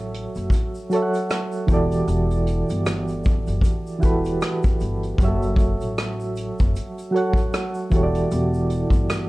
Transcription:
Already playing: upright bass A1, synth keys F#3 F#4 A4 C#5 E5
0.14 closed hi-hat
0.35 upright bass F#1, closed hi-hat, shaker
0.50 kick, closed hi-hat, shaker
0.75 shaker
0.90 synth keys F#3 F#4 A4, closed hi-hat, shaker
0.94 synth keys C#5 E5
1.02 synth keys F#5
1.14 closed hi-hat, shaker
1.30 cross-stick, closed hi-hat, shaker
1.52 shaker
1.67 upright bass E1, synth keys E3 E4 F#4 G4, kick, closed hi-hat, shaker
1.72 synth keys A4 D5
1.91 closed hi-hat, shaker
2.08 upright bass E1, closed hi-hat, shaker
2.31 closed hi-hat, shaker
2.46 closed hi-hat, shaker
2.69 upright bass G1, closed hi-hat, shaker
2.86 cross-stick, closed hi-hat, shaker
3.08 closed hi-hat, shaker
3.24 kick, closed hi-hat, shaker
3.47 upright bass F#1, closed hi-hat, shaker
3.61 kick, closed hi-hat, shaker
3.87 shaker
3.98 synth keys E3 E4 F#4 G4, shaker
4.03 upright bass E1, synth keys A4 B4, kick, closed hi-hat
4.25 closed hi-hat, shaker
4.41 cross-stick, closed hi-hat, shaker
4.63 kick, closed hi-hat, shaker
4.80 upright bass G1, closed hi-hat, shaker
5.03 closed hi-hat, shaker
5.18 upright bass F#1, synth keys F#3 F#4 G4, kick, closed hi-hat, shaker
5.23 synth keys C#5 E5
5.28 synth keys A4
5.42 closed hi-hat, shaker
5.56 kick, closed hi-hat, shaker
5.81 upright bass A1, closed hi-hat, shaker
5.98 cross-stick, closed hi-hat, shaker
6.20 shaker
6.36 closed hi-hat, shaker
6.59 upright bass F#1, kick, closed hi-hat, shaker
6.76 closed hi-hat, shaker
6.98 closed hi-hat, shaker
7.11 synth keys F#3 F#4 A4
7.16 synth keys C#5 F#5, closed hi-hat
7.33 kick, closed hi-hat, shaker
7.53 cross-stick, closed hi-hat, shaker
7.74 shaker
7.90 upright bass E1, synth keys E3 E4 F#4 G4, kick, closed hi-hat, shaker
7.95 synth keys A4 C#5
8.03 synth keys D5
8.14 closed hi-hat, shaker
8.31 upright bass E1, closed hi-hat, shaker
8.54 shaker
8.70 closed hi-hat, shaker
8.90 upright bass G1, kick, closed hi-hat, shaker
9.10 cross-stick, closed hi-hat, shaker

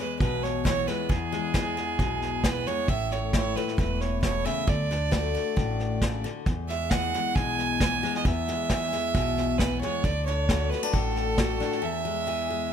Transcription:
Already playing: steel-string acoustic guitar E2 E3 G#4
0.00 steel-string acoustic guitar G#3, fiddle B4
0.20 upright bass B1, steel-string acoustic guitar B2, fiddle B4, kick, snare
0.43 fiddle C#5, snare
0.65 steel-string acoustic guitar E3 B3, fiddle C#5, kick, snare, hi-hat pedal
0.88 steel-string acoustic guitar G#3, fiddle B4, snare
1.09 steel-string acoustic guitar E2, upright bass E2, fiddle G#4, kick, snare
1.32 steel-string acoustic guitar G#3, snare
1.54 steel-string acoustic guitar E3 B3, kick, snare, hi-hat pedal
1.77 steel-string acoustic guitar G#3, snare
1.99 upright bass B1, steel-string acoustic guitar B2, kick, snare
2.22 snare
2.44 steel-string acoustic guitar E3 B3, fiddle B4, kick, snare, hi-hat pedal
2.66 steel-string acoustic guitar G#3, fiddle C#5, snare
2.88 upright bass A1, steel-string acoustic guitar A2, fiddle E5, kick, snare
3.11 steel-string acoustic guitar A3, fiddle C#5, snare
3.33 steel-string acoustic guitar E3 E4, fiddle C#5, kick, snare, hi-hat pedal
3.56 steel-string acoustic guitar A3, fiddle B4, snare
3.68 snare
3.78 upright bass E1, steel-string acoustic guitar E2, fiddle B4, kick, snare
4.01 fiddle C#5, snare
4.22 steel-string acoustic guitar B2, fiddle C#5, kick, snare, hi-hat pedal
4.45 steel-string acoustic guitar C#3, fiddle E5, snare
4.67 upright bass D2, steel-string acoustic guitar D3, fiddle D5, kick, snare
4.91 steel-string acoustic guitar D4, snare
5.11 steel-string acoustic guitar A3 F#4, kick, snare, hi-hat pedal
5.35 steel-string acoustic guitar D4, snare
5.56 upright bass A1, steel-string acoustic guitar A2, kick, snare
5.80 snare
6.02 steel-string acoustic guitar C#3, kick, snare, hi-hat pedal
6.24 steel-string acoustic guitar D3, snare
6.46 upright bass E2, steel-string acoustic guitar E2, kick, snare
6.68 steel-string acoustic guitar G#3, fiddle E5, snare
6.90 steel-string acoustic guitar E3 G#4, fiddle F#5, kick, snare, hi-hat pedal
7.13 steel-string acoustic guitar G#3, snare
7.35 upright bass B1, steel-string acoustic guitar B2, fiddle G#5, kick, snare
7.58 snare
7.80 steel-string acoustic guitar E3 B3, kick, snare, hi-hat pedal
8.03 steel-string acoustic guitar G#3, snare
8.15 fiddle D#5, snare
8.25 upright bass E2, steel-string acoustic guitar E2, fiddle E5, kick, snare
8.48 steel-string acoustic guitar G#3, snare
8.70 steel-string acoustic guitar E3 G#4, kick, snare, hi-hat pedal
8.92 steel-string acoustic guitar G#3, snare
9.15 upright bass B1, steel-string acoustic guitar B2, kick, snare
9.37 snare
9.58 steel-string acoustic guitar E3 B3, fiddle B4, kick, snare, hi-hat pedal
9.81 steel-string acoustic guitar G#3, fiddle C#5, snare
10.04 upright bass D2, steel-string acoustic guitar D3, fiddle D5, kick, snare
10.26 steel-string acoustic guitar D4, fiddle C#5, snare
10.49 steel-string acoustic guitar A3 F#4, kick, snare, hi-hat pedal
10.70 steel-string acoustic guitar B3, fiddle B4, snare
10.83 steel-string acoustic guitar D4, snare
10.93 upright bass A1, steel-string acoustic guitar A2, fiddle A4, kick, snare
11.16 snare
11.38 steel-string acoustic guitar A3 F#4, kick, snare, hi-hat pedal
11.60 steel-string acoustic guitar D4, snare
11.72 snare
11.82 steel-string acoustic guitar E2, fiddle E5
12.05 steel-string acoustic guitar G#3
12.27 steel-string acoustic guitar E3 G#4
12.50 steel-string acoustic guitar G#3

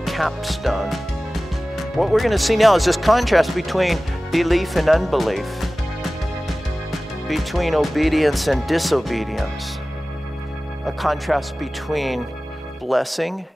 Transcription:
Already playing: fingered electric bass G#1, tonewheel organ C3 G#3 D#4, grand piano C4 D#4 F#4, saxophone section C4 D#4
0.07 saxophone section G#4 C#5, snare, clap, ride
0.23 fingered electric bass A1, grand piano C4 D#4 G#4, ride
0.37 saxophone section G#4 C5 D#5
0.48 fingered electric bass C2, kick, snare, clap, ride
0.65 fingered electric bass C#2, grand piano C#3 C#4 E4 G#4, tonewheel organ G#3 C#4 D#4, saxophone section G#4 C#5 E5, kick, ride
0.71 tonewheel organ E4
0.92 snare, clap, ride
1.09 fingered electric bass D#2, grand piano C#4 E4 G#4, saxophone section C#5, kick, ride
1.23 saxophone section E4 G#4 C5
1.35 grand piano C#4 E4 F#4, kick, snare, clap, ride
1.51 fingered electric bass C#2, grand piano C#4 E4 F#4, saxophone section E4 G#4 C#5, kick, snare
1.78 clap, high tom
1.94 fingered electric bass A1, grand piano C#4 E4 F#4, mid tom
2.07 mid tom
2.20 fingered electric bass C2, clap, floor tom
2.29 floor tom
2.36 fingered electric bass C#2, grand piano C#3 C#4 E4 G4, tonewheel organ G#3 C#4 E4 C#5 F#5, kick, crash
2.43 grand piano G#4
2.63 fingered electric bass A1, snare, clap, ride
2.79 fingered electric bass G#1, grand piano C#4 E4 G#4, tonewheel organ G#4 C#5 E5, kick, ride
3.06 kick, snare, clap, ride
3.20 fingered electric bass C#2, grand piano C#3 B3 C#4 F4 G#4 C#5, tonewheel organ F3 B3 D#4 F4 G#4 C#5, kick, ride
3.49 snare, clap, ride
3.56 tonewheel organ F4 G#4 B4
3.65 fingered electric bass D#2, grand piano B3 C#4 F4 G#4 C#5, ride
3.90 tonewheel organ B4, kick, snare, clap, ride
4.01 tonewheel organ F4
4.05 fingered electric bass F#1, tonewheel organ F#3 A#3 C#4 F#4, grand piano C#4 F#4 A4, kick, ride
4.13 grand piano A#4
4.34 fingered electric bass A#1, snare, clap, ride
4.50 fingered electric bass C#2, grand piano C#4 F#4 A#4, kick, ride
4.77 kick, snare, clap, ride
4.93 fingered electric bass C2, grand piano C#4 F#4 A#4, kick, ride
5.20 snare, clap, ride
5.36 fingered electric bass A#1, grand piano C#4 F#4 C5, ride
5.61 kick, snare, clap, ride
5.78 fingered electric bass G#1, grand piano G#2 C4 D#4 G#4, tonewheel organ D#3 G#3 C4 C5 D#5 F#5, kick, ride
6.05 fingered electric bass E1, snare, clap, ride
6.21 fingered electric bass F#1, grand piano C4 D#4 G#4, tonewheel organ G#4 C5 E5, kick, ride
6.48 kick, snare, clap, ride
6.60 tonewheel organ D5
6.64 fingered electric bass G#1, grand piano C4 D#4 F#4, tonewheel organ G#4 C5 D#5, kick, ride
6.93 snare, clap, ride
7.08 fingered electric bass C2, grand piano C4 D#4 F#4, tonewheel organ G#4 C5 D#5, ride
7.37 fingered electric bass C2, kick, snare, clap, ride
7.54 fingered electric bass C#2, grand piano C#3 C#4 E4 G#4, tonewheel organ E3 G#3 C#4 E4 G#4 C#5, kick, ride
7.84 fingered electric bass D#2, snare, clap, ride
8.03 fingered electric bass E2, grand piano C#4 D#4 F#4, kick, ride
8.08 grand piano E4
8.33 fingered electric bass F#2, kick, snare, clap, ride
8.52 fingered electric bass E2, grand piano C#4 E4 G#4, kick, ride
8.84 snare, clap, ride
9.05 fingered electric bass C2, grand piano C#4 E4 G#4, snare
9.37 fingered electric bass C#2, grand piano C#2 C#4 E4 G#4, tonewheel organ E3 G#3 C#4 G#4, kick, clap, crash
9.41 grand piano E5

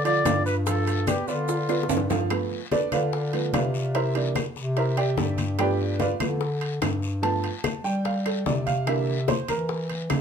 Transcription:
Already playing: bass clarinet D3
0.05 upright piano F3 F4 F5, trumpet D5, high conga, high timbale, maracas
0.25 bass clarinet G2, upright piano F3 F4 F5, high bongo, low bongo, high conga, high timbale, low timbale, short guiro, claves, maracas
0.46 trumpet B4, high conga, short guiro, maracas
0.66 upright piano F3 F4 F5, trumpet A4, high bongo, high conga, high timbale, long guiro, maracas
0.87 high bongo, high conga, high timbale, maracas
1.07 upright piano B3 B4 D5, trumpet G4, high bongo, high conga, high timbale, low timbale, short guiro, claves, maracas
1.28 bass clarinet D3, upright piano B3 B4 D5, trumpet F4, high bongo, high conga, short guiro, maracas
1.48 high bongo, high conga, high timbale, long guiro, maracas
1.69 upright piano B3 B4 D5, high bongo, high conga, high timbale, claves, maracas
1.83 high bongo
1.89 bass clarinet G2, high conga, low timbale, short guiro, maracas
1.97 low bongo
2.09 upright piano F3 F4 F5, low bongo, high conga, low timbale, short guiro, maracas
2.30 upright piano F3 A3 B3, high bongo, high timbale, long guiro, claves
2.51 high conga
2.71 upright piano D4 A4 B4 D5, high bongo, high conga, high timbale, low timbale, short guiro
2.92 bass clarinet D3, upright piano F4 B4 D5 F5, high conga, high timbale, short guiro, claves
3.12 high bongo, high conga, long guiro
3.33 upright piano F3 A3 B3, high conga, high timbale
3.53 bass clarinet C3, upright piano F4 B4 D5 F5, high bongo, low bongo, high conga, high timbale, low timbale, short guiro, claves
3.74 high conga, short guiro
3.94 upright piano E4 A#4 C5 E5, high bongo, high conga, high timbale, long guiro
4.15 upright piano E3 A#3 D4, high bongo, high conga, high timbale
4.35 high bongo, high conga, high timbale, low timbale, short guiro, claves
4.56 bass clarinet C3, high bongo, high conga, short guiro
4.76 upright piano E4 A#4 C5 E5, high bongo, high conga, high timbale, long guiro
4.97 upright piano G4 D5 E5 G5, high bongo, high conga, high timbale, claves
5.17 bass clarinet G2, high bongo, low bongo, high conga, low timbale, short guiro
5.38 high conga, high timbale, short guiro
5.58 upright piano F3 A3 B3 G4 B4 D5 G5, high bongo, high conga, high timbale, long guiro, claves
5.79 high conga
5.99 upright piano F4 B4 D5 F5, high bongo, high conga, high timbale, low timbale, short guiro
6.20 bass clarinet D3, upright piano F3 A3 B3, high conga, high timbale, short guiro, claves
6.41 high bongo, high conga, long guiro
6.61 high conga, high timbale
6.81 bass clarinet G2, high bongo, low bongo, high conga, high timbale, low timbale, short guiro, claves
7.02 high conga, short guiro
7.22 upright piano F3 A3 B3 A5, high bongo, high conga, high timbale, long guiro
7.44 high bongo, high conga, high timbale
7.64 high bongo, high conga, high timbale, low timbale, short guiro, claves
7.84 bass clarinet G3, upright piano G5, high bongo, high conga, short guiro
8.05 upright piano F5, high bongo, high conga, high timbale, long guiro
8.26 upright piano A4, high bongo, high conga, high timbale, claves
8.46 bass clarinet C3, upright piano D5, high bongo, low bongo, high conga, low timbale, short guiro
8.66 upright piano F5, high conga, high timbale, short guiro
8.87 upright piano D3 E3 A#3 E5, high bongo, high conga, high timbale, long guiro, claves
9.08 high conga
9.28 upright piano C5, high bongo, high conga, high timbale, low timbale, short guiro
9.48 bass clarinet E3, upright piano A#4, high conga, high timbale, short guiro, claves
9.69 high bongo, high conga, long guiro
9.89 high conga, high timbale
10.10 bass clarinet C#3, high bongo, low bongo, high conga, high timbale, low timbale, short guiro, claves

